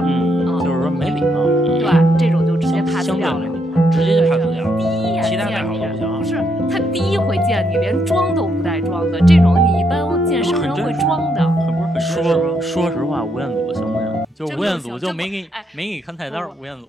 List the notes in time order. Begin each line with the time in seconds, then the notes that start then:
Already playing: F3 A4 C5
0.00 C4
0.20 A4
0.40 C5
0.60 A5
0.81 C5
1.01 D3
1.22 B4
1.44 F4
1.68 B3
1.91 E3
2.15 C5
2.39 A4
2.63 C4
2.87 A4
3.09 C5
3.32 A5
3.54 C5
3.75 E3
3.97 B4
4.21 G#4
4.44 B3
4.64 A2
4.85 E5
5.04 F5
5.22 E5
5.42 C5
5.62 E4
5.81 E5
6.01 E4
6.20 D4
6.40 E4
6.59 C4
6.79 C5
6.99 G2
7.18 E5
7.37 F5
7.56 E5
7.74 B4
7.93 E4
8.10 E5
8.29 E4
8.48 D4
8.64 E4
8.83 B3
9.01 B4
9.19 F2
9.38 F5
9.55 G5
9.74 F5
9.92 A4
10.09 F4
10.27 F5
10.45 F4
10.62 D3
10.80 F5
10.99 G5
11.18 F5
11.38 E3
11.57 E5
11.77 F5
11.96 E5
12.15 B4
12.35 E4
12.55 E5
12.75 E4
12.95 D4
13.15 E4
13.35 B3
13.56 B4
13.75 A2
13.94 E5
14.14 F5